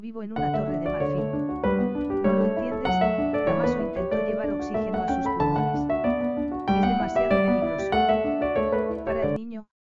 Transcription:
0.36 D3 F#5
0.54 A3 E5
0.67 D4
0.85 F#4 D5
1.00 D3 C#5
1.18 A3
1.33 D4
1.49 F#4
1.64 G3 B4
1.79 B3
1.95 D4
2.10 G4
2.24 G3 C#5
2.40 A3
2.57 E4
2.72 A4
2.85 F#3 F#5
3.01 A3 E5
3.18 D4
3.33 A4 D5
3.47 E3 C#5
3.64 B3 B4
3.79 E4
3.96 G4 C#5
4.11 A3 D5
4.28 A3
4.44 D4
4.59 F#4
4.74 A3 E5
4.93 A3 F#5
5.08 C#4 G5
5.25 A4 B5
5.40 D3 A5
5.56 A3 F#5
5.74 D4
5.89 F#4 E5
6.04 B3 D5
6.21 B3
6.37 D4
6.52 F#4
6.68 G3 G5
6.83 B3 F#5
7.00 E4
7.15 G4 E5
7.31 G3 D5
7.48 B3
7.62 E4
7.79 G4
7.92 A3 F#5
8.09 A3 E5
8.24 D4
8.41 F#4 D5
8.56 A3 C#5
8.72 A3 B4
8.89 E4
9.07 G4 C#5
9.22 D3 D5

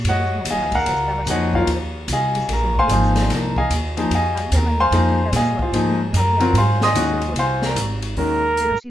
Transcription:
0.04 F#2, ride
0.09 F#4 C#5 D#5 F#5
0.45 D#2, hi-hat pedal, ride
0.50 G#4 D#5 F5 G#5
0.72 A#4 F5 F#5 A#5, kick, ride
0.86 C#2, ride
1.26 F2 F3 A#3 D#4 G#4 F#5, hi-hat pedal, ride
1.30 F#4 C#5 D#5
1.53 F4 A#4 C#5 F5, kick
1.67 D#2, ride
2.08 C2, hi-hat pedal, ride
2.13 G#4 D#5 F5 G#5
2.35 ride
2.48 A#1, ride
2.53 A#4 A#5
2.75 C5 G#5 C6, kick
2.79 F5
2.88 G#1 F3 A#3 D#4 G#4, hi-hat pedal, ride
3.16 snare, ride
3.29 C2, snare, ride
3.34 A#4 A#5
3.56 G#4 D#5 F5 G#5, kick
3.70 D#2, hi-hat pedal, ride
3.97 F3 A#3 D#4 G#4, ride
4.10 F2, ride
4.15 G#4 D#5 F5 G#5
4.37 ride
4.51 D#2 A#4 A#5, hi-hat pedal, ride
4.80 C5 F5 G#5 C6
4.91 F2 F3 A#3 D#4 G#4, ride
5.32 A#2 G#4 F5 G#5, snare, hi-hat pedal, ride
5.36 D#5
5.59 F4 G#4 C5 F5, muted upright bass stroke, kick
5.72 G#2 F3 A#3 D#4 G#4, ride
6.13 F#2 A#5, hi-hat pedal, ride
6.17 A#4
6.40 F#3 C4 F4 A#4, ride
6.53 G#2, ride
6.58 C5 F5 G#5 C6
6.81 D#5 G#5 C6 D#6, snare
6.94 D#2 D#3 G#3 C#4 F#4, hi-hat pedal, ride
7.22 ride
7.34 C2, ride
7.39 C5 F5 G#5 C6
7.62 snare
7.66 A#4 A#5
7.75 G#1, hi-hat pedal, ride
8.02 ride
8.16 D#2 D#3 G#3 C#4 F#4 A#4, open hi-hat
8.57 closed hi-hat
8.71 G#2

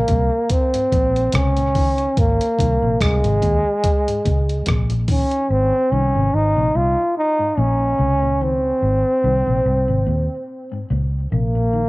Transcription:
Already playing: A#3
0.08 C2 A#2, kick, closed hi-hat
0.50 C4, kick, closed hi-hat
0.74 G#2, closed hi-hat
0.92 A#1 A#2, kick, closed hi-hat
1.16 closed hi-hat
1.32 C#2 C3 C#4, kick, cross-stick, closed hi-hat
1.57 A#2, closed hi-hat
1.75 D#3, kick, open hi-hat
1.98 closed hi-hat
2.17 G#1 A#3, kick, closed hi-hat
2.41 closed hi-hat
2.59 C2 D#3, kick, closed hi-hat
2.82 A#1 C3
3.00 C2 G#2 G#3, kick, cross-stick, closed hi-hat
3.23 G#1 C3, closed hi-hat
3.42 D#2 A#2, kick, closed hi-hat
3.84 kick, closed hi-hat
4.08 G#2, closed hi-hat
4.25 C#2 A#2, kick, closed hi-hat
4.49 closed hi-hat
4.66 A#1 C3, kick, cross-stick, closed hi-hat
4.90 A#2, closed hi-hat
5.08 D#3 C#4, kick, open hi-hat
5.31 closed hi-hat
5.50 G#1 C4
5.92 C2 D#3 C#4
6.15 G#1 C3
6.33 G#1 G#2 D#4
6.56 A#1 C3
6.74 C2 A#2 F4
7.18 D#4
7.39 G#2
7.57 A#1 A#2 C#4
7.98 C#2 C3
8.22 A#2
8.41 D#3 C4
8.82 G#1
9.24 C2 D#3
9.47 A#1 C3
9.65 C2 G#2
9.88 G#1 C3
10.07 D#2 A#2
10.72 G#2
10.90 C#2 A#2
11.32 A#1 C3 A#3
11.55 A#2
11.73 D#3

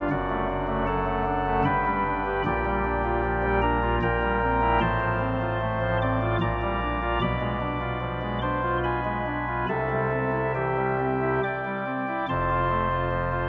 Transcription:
0.11 F#1 F#2 F#4 D5 F#5
0.30 A3
0.50 D4
0.68 A3
0.87 F#3 A4 F#5 A5
1.06 A3
1.26 D4
1.46 A3
1.65 G1 G2 B4 G5 B5
1.86 G3
2.05 D4
2.26 G4
2.46 A#1 A#2 G4 D5 G5
2.65 G3
2.85 D4
3.04 F4
3.24 F3
3.43 G3
3.62 D4 A#4 A#5
3.83 F4
4.02 A#1 A#2 A#4 G5 A#5
4.22 G3
4.42 C4
4.61 E4
4.81 A1 A2 C5 A5 C6
5.00 F3
5.20 C4
5.41 F4
5.61 A3
5.81 F3
6.02 C4 D5 D6
6.21 F4
6.41 A#1 A#2 D5 A#5 D6
6.62 G3
6.82 D4
7.02 F4
7.21 B1 B2 D5 B5 D6
7.41 G#3
7.61 D4
7.80 F4
8.01 F3
8.22 G#3
8.42 D4 C5 C6
8.63 F4
8.84 B4 G#5 B5
9.05 G#3
9.26 D4
9.47 F4
9.68 C2 C3 A4 E5 A5
9.90 G3
10.11 C4
10.32 E4
10.55 E3 G4 E5 G5
10.77 G3
10.99 C4
11.21 E4
11.43 D5 G5 D6
11.65 G3
11.86 C4
12.08 E4
12.28 F1 F2 C5 A5 C6
12.50 F4
12.70 A3
12.91 F4
13.11 F3
13.32 F4

